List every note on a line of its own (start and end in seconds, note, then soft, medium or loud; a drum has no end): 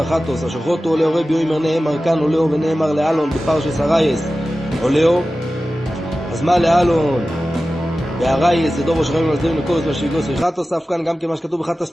0.00 0.46 E1 medium
0.00 0.49 E2 loud
0.24 snare soft
0.24 ride medium
0.50 0.93 G2 loud
0.94 1.63 D3 loud
1.65 1.90 D3 medium
1.90 2.60 E2 loud
2.60 3.04 G2 loud
3.05 3.30 D3 loud
3.31 3.73 B0 medium
3.31 3.74 B1 loud
3.31 kick loud
3.31 crash loud
3.74 4.68 C#1 loud
3.74 4.71 C#2 loud
3.74 kick loud
3.74 ride medium
4.02 ride loud
4.25 snare soft
4.46 ride medium
4.71 5.83 B0 loud
4.71 5.85 B1 loud
4.71 kick loud
4.71 snare loud
4.71 ride loud
5.16 ride medium
5.42 ride loud
5.86 6.53 F#1 loud
5.86 6.56 F#2 loud
5.86 kick loud
5.86 ride medium
6.12 kick loud
6.12 ride loud
6.56 6.81 C#1 loud
6.56 6.83 C#2 loud
6.56 kick loud
6.56 ride medium
6.82 7.24 B0 loud
6.82 7.27 B1 loud
6.82 kick loud
6.82 ride loud
7.27 7.94 E1 loud
7.27 7.96 E2 loud
7.27 ride medium
7.54 snare loud
7.54 ride loud
7.98 8.23 B0 loud
7.98 8.25 B1 loud
7.98 kick loud
7.98 ride medium
8.24 8.91 E1 loud
8.24 8.94 E2 loud
8.24 kick loud
8.24 ride loud
8.70 ride medium
8.95 9.36 B0 medium
8.95 9.38 B1 loud
8.95 kick loud
8.95 ride loud
9.40 10.32 C#1 loud
9.40 10.35 C#2 loud
9.40 kick loud
9.40 ride medium
9.67 ride loud
10.11 ride medium
10.35 10.43 B0 loud
10.35 10.43 B1 loud
10.35 kick loud
10.35 snare loud
10.35 ride loud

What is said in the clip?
החטוס, אשר חוטו עולה אורי ביומר נאמר כאן עולהו ונאמר לאלון בפרשס הרייס, עולהו אז מה לאלון? בהרייס זה דובו שחייבים על זדוין לקורס והשיגוס וחטוס, אף כאן גם כמה שכתוב בחטוס